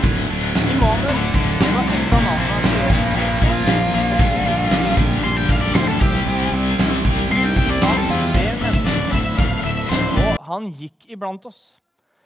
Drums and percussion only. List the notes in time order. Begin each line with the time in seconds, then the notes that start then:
0.03 kick, open hi-hat
0.30 open hi-hat
0.55 snare, open hi-hat
0.82 kick, open hi-hat
0.95 snare
1.08 open hi-hat
1.34 kick, open hi-hat
1.48 snare
1.60 snare, open hi-hat
1.87 open hi-hat
2.12 kick, open hi-hat
2.38 open hi-hat
2.64 snare, open hi-hat
2.90 kick, open hi-hat
3.04 snare
3.16 open hi-hat
3.42 kick, open hi-hat
3.55 snare
3.67 snare, open hi-hat
3.94 open hi-hat
4.19 kick, open hi-hat
4.45 open hi-hat
4.71 snare, open hi-hat
4.97 kick, open hi-hat
5.11 snare
5.22 open hi-hat
5.49 kick, open hi-hat
5.63 snare
5.75 snare, open hi-hat
6.01 kick, open hi-hat
6.27 open hi-hat
6.53 open hi-hat
6.79 snare, open hi-hat
7.05 kick, open hi-hat
7.18 snare
7.30 open hi-hat
7.56 kick, open hi-hat
7.82 snare, open hi-hat
8.08 open hi-hat
8.34 kick, crash
8.73 kick
8.86 snare, open hi-hat
9.00 snare
9.13 kick
9.38 kick, open hi-hat
9.91 snare, open hi-hat
10.17 kick